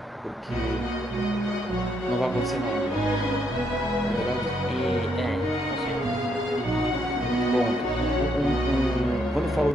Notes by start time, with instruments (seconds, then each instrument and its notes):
0.49 double bass section B1, cello section B3, viola section F#4, violin section D#5 F#5
0.80 cello section A#3, viola section F#4, violin section D#5 F#5
1.10 double bass section B1, cello section G#3, viola section F#4, violin section D#5 F#5
1.41 viola section F#4, violin section D#5 F#5
1.70 double bass section A#1, cello section F#3, viola section F#4, violin section C#5 F#5
2.01 viola section F#4, violin section C#5 F#5
2.31 double bass section A#1, cello section C#4, viola section F#4, violin section C#5 F#5
2.62 viola section F#4, violin section C#5 F#5
2.92 double bass section G#1, cello section D#4, viola section B4, violin section D#5 G#5
3.22 cello section C#4
3.52 double bass section E1, cello section B3, viola section B4, violin section E5 G#5
3.83 cello section G#3
4.14 double bass section F#1, cello section F#3, viola section B4, violin section D#5 F#5
4.77 double bass section F#1, viola section A#4, violin section C#5 F#5
4.93 cello section A#3
5.08 cello section B3
5.25 cello section C#4
5.39 double bass section F#1, cello section D#4, viola section A#4, violin section D#5 F#5
5.71 cello section C#4
6.01 double bass section G#1, cello section B3, viola section G#4, violin section F5
6.33 violin section F5
6.62 double bass section A#1, cello section D#4, viola section F#4, violin section F#5
6.93 cello section C#4
7.22 double bass section B1, cello section B3, viola section F#4, violin section D#5 F#5
7.82 double bass section A#1, cello section D#4, viola section F#4, violin section C#5 F#5
8.12 cello section C#4
8.43 double bass section B1, cello section B3, viola section F#4, violin section D#5 F#5
8.92 cello section A#3
9.07 double bass section C#2, cello section G#3, viola section F4, violin section C#5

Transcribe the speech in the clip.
porque não vai acontecer nada. Não é verdade? E é, com certeza. Muito ponto. Um- um- um- quando eu falo